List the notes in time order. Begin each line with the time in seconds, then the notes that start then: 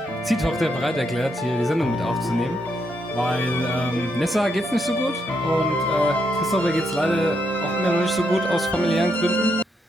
Already playing: D2 A3 F4 A4 D5 F5
0.06 A2 F3 D5 F5
0.30 A3
0.50 F4 C5
0.73 A4
0.94 A#4 D5
1.16 F5
1.37 A4 D5 A5
1.59 A4
1.79 A#1 F3 G4 D5 A#5
2.01 A#3
2.24 F4
2.45 A#4
2.66 F3 F4 D5 D6
2.89 F5
3.09 A4 D5
3.31 A#4
3.52 F2
3.56 A#4
3.74 A#3
3.96 F4 C5
4.18 A#4
4.40 F3 D5 D6
4.64 F5
4.85 D5
5.08 A#4
5.28 C2 G3 E5 C6
5.48 G3
5.71 G4 C5
5.92 G4
6.16 A4 E5
6.37 C6
6.58 A#4 E5 F6
6.80 G4
7.02 G2 G3 C5 E5 E6
7.23 G3
7.44 C5
7.65 G4
7.87 E5
8.08 C6
8.30 E5 G6
8.53 G4
8.73 F2 A3 C5 D5 F6
8.95 A3
9.16 C5
9.38 A4
9.59 F5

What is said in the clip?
Ziehtochter bereit erklärt, hier die Sendung mit aufzunehmen. Weil ähm, Nessa geht's nicht so gut und äh, Christopher geht's leider auch immer noch nicht so gut aus familiären Gründen.